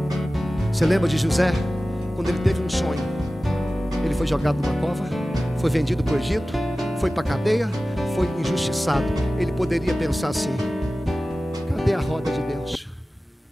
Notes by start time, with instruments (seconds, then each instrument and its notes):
Already playing: upright bass D2, nylon-string guitar D3
0.10 nylon-string guitar F#3 A3 C#4, cross-stick, closed hi-hat
0.34 nylon-string guitar F#3 A3 C#4, kick, closed hi-hat
0.58 upright bass A1, nylon-string guitar A2, kick, closed hi-hat
0.82 upright bass A1, nylon-string guitar F#3 A3 C#4, cross-stick, closed hi-hat
1.06 closed hi-hat
1.29 upright bass D2, nylon-string guitar F#3 A#3 C4, closed hi-hat
1.53 upright bass G#1, nylon-string guitar G#2, kick, cross-stick, closed hi-hat
1.77 closed hi-hat
2.01 closed hi-hat
2.25 nylon-string guitar F#3 A#3 C4, kick, cross-stick, closed hi-hat
2.48 upright bass D#2, nylon-string guitar D#3, kick, closed hi-hat
2.72 upright bass D#2, nylon-string guitar F#3 A#3 C4, closed hi-hat
2.96 nylon-string guitar F#3 A#3 C4, cross-stick, closed hi-hat
3.20 upright bass G#1, kick, closed hi-hat
3.43 upright bass G1, nylon-string guitar G2 F#3 B3 D4, kick, closed hi-hat
3.67 closed hi-hat
3.91 nylon-string guitar F#3 B3 D4, cross-stick, closed hi-hat
4.15 kick, closed hi-hat
4.39 upright bass D2, nylon-string guitar D3, kick, closed hi-hat
4.63 upright bass D2, nylon-string guitar F#3 B3 D4, cross-stick, closed hi-hat
4.87 closed hi-hat
5.11 upright bass G1, nylon-string guitar F3 A3 D4, closed hi-hat
5.34 upright bass B1, nylon-string guitar B2, kick, cross-stick, closed hi-hat
5.59 closed hi-hat
5.82 closed hi-hat
6.06 nylon-string guitar G#3 D4 F4, kick, cross-stick, closed hi-hat
6.30 upright bass E2, nylon-string guitar E3, kick, closed hi-hat
6.53 upright bass B1, nylon-string guitar G#3 D4 F4, closed hi-hat
6.78 nylon-string guitar G#3 D4 F4, cross-stick, closed hi-hat
7.01 upright bass E2, kick, closed hi-hat
7.25 upright bass A1, nylon-string guitar A2 G3 C4 D4, kick, closed hi-hat
7.49 closed hi-hat
7.72 nylon-string guitar G3 C4 D4, cross-stick, closed hi-hat
7.96 nylon-string guitar G3 C4 D4, kick, closed hi-hat
8.20 upright bass E2, nylon-string guitar E3, kick, closed hi-hat
8.44 upright bass E2, nylon-string guitar G3 C4 D4, cross-stick, closed hi-hat
8.68 closed hi-hat
8.92 upright bass A1, nylon-string guitar G3 A3 D#4, closed hi-hat
9.16 upright bass B1, nylon-string guitar B2, kick, cross-stick, closed hi-hat
9.40 closed hi-hat
9.64 closed hi-hat
9.87 nylon-string guitar G3 A3 D#4, kick, cross-stick, closed hi-hat
10.10 upright bass F#2, kick, closed hi-hat
10.35 upright bass F#2, nylon-string guitar G3 A3 D#4, closed hi-hat
10.58 nylon-string guitar G3 A3 D#4, cross-stick, closed hi-hat
10.82 upright bass B1, kick, closed hi-hat
11.06 upright bass E2, nylon-string guitar E3 B3 D4 G4, kick, closed hi-hat
11.30 upright bass E2, closed hi-hat
11.54 cross-stick, closed hi-hat
11.77 upright bass B1, nylon-string guitar B3 D4 G4, kick, closed hi-hat
12.01 upright bass B1, nylon-string guitar B2, kick, closed hi-hat
12.25 nylon-string guitar B3 D4 G4, cross-stick, closed hi-hat
12.49 closed hi-hat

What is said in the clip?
Você lembra de José? Quando ele teve um sonho, ele foi jogado numa cova, foi vendido para o Egito, foi para a cadeia, foi injustiçado. Ele poderia pensar assim: cadê a roda de Deus?